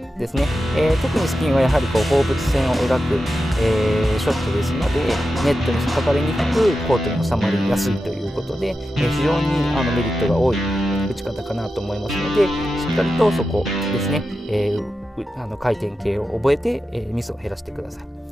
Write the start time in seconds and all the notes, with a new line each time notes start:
0.36 E1 E2 B2 E3, kick, open hi-hat
0.90 E1 E2 B2 E3, kick, open hi-hat
1.16 E1 E2 B2 E3, snare, open hi-hat
1.68 E1 E2 B2 E3, kick, open hi-hat
1.94 E1 E2 B2 E3, open hi-hat
2.47 E1 E2 B2 E3, kick, open hi-hat
2.72 E1 E2 B2 E3, snare, open hi-hat
3.25 D2 E2 B2 E3, open hi-hat
3.51 E1 E2 B2 E3, kick, open hi-hat
4.03 E1 E2 B2 E3, kick, open hi-hat
4.29 E1 E2 B2 E3, snare, open hi-hat
4.81 E1 E2 B2 E3, kick, open hi-hat
5.07 E1 E2 B2 E3, snare
5.35 snare
5.60 E1 E2 B2 E3
5.74 mid tom
5.85 E1 E2 B2 E3, snare
6.37 D2 E2 B2 E3, floor tom
6.52 snare
6.63 E2 E4 G4 B4 E5
7.16 E2
7.42 G2
8.97 D3
9.76 E2 E4 G4 B4
10.28 E2
10.53 G2
12.10 D3
12.88 E2 B3 E4 G4
13.40 E2
13.65 G2